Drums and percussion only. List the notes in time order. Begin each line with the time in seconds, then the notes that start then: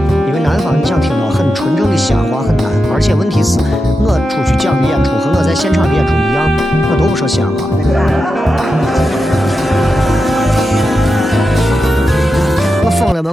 0.09 cajon bass, tambourine
0.33 cajon slap, tambourine
0.47 cajon bass
0.59 cajon slap, tambourine
0.71 cajon slap
0.83 cajon bass, tambourine
1.08 tambourine
1.22 cajon slap
1.33 cajon bass, tambourine
1.59 cajon slap, tambourine
1.72 cajon slap
1.84 tambourine
1.97 cajon slap
2.08 cajon slap, tambourine
2.22 cajon slap
2.33 cajon slap, tambourine
2.47 cajon slap
2.59 cajon slap, tambourine
2.71 cajon slap
2.84 cajon bass, tambourine
2.97 cajon slap
3.08 cajon bass, tambourine
3.22 cajon slap
3.33 cajon bass, tambourine
3.48 cajon slap
3.59 cajon slap, tambourine
3.73 cajon bass
3.84 tambourine
3.97 cajon slap
4.09 cajon bass, tambourine
4.23 cajon slap
4.33 cajon slap, tambourine
4.47 cajon bass
4.58 cajon slap, tambourine
4.72 cajon slap
4.83 cajon bass, tambourine
5.08 cajon slap, tambourine
5.22 cajon slap
5.33 cajon bass, tambourine
5.48 cajon slap
5.58 cajon slap, tambourine
5.72 cajon slap
5.83 cajon bass, tambourine
6.08 tambourine
6.33 cajon slap, tambourine
6.47 cajon slap
6.58 cajon slap, tambourine
6.71 cajon slap
6.83 cajon bass, tambourine
6.97 cajon slap
7.08 cajon bass, tambourine
7.22 cajon slap
7.32 cajon bass, tambourine
7.48 cajon slap
7.58 cajon slap, tambourine
7.72 cajon bass
7.83 tambourine
7.97 cajon slap
8.08 cajon bass, tambourine
8.21 cajon slap
8.33 cajon slap
8.46 cajon bass
8.58 cajon slap, tambourine
8.71 cajon slap
8.83 cajon bass, tambourine
9.08 tambourine
9.21 cajon slap
9.33 cajon bass, tambourine
9.58 cajon slap, tambourine
9.72 cajon slap
9.83 tambourine
9.96 cajon slap
10.08 tambourine
10.32 cajon slap, tambourine
10.46 cajon slap
10.57 cajon slap, tambourine
10.70 cajon slap
10.82 cajon bass, tambourine
10.96 cajon slap
11.07 cajon bass, cajon slap, tambourine
11.22 cajon slap
11.32 cajon slap, tambourine
11.47 cajon slap
11.56 cajon slap, tambourine
11.82 cajon slap, tambourine
11.97 cajon slap
12.06 cajon bass, tambourine
12.22 cajon slap
12.33 cajon slap
12.46 cajon slap
12.56 cajon slap, tambourine
12.71 cajon slap
12.82 cajon bass, tambourine
12.96 cajon slap
13.07 cajon bass, tambourine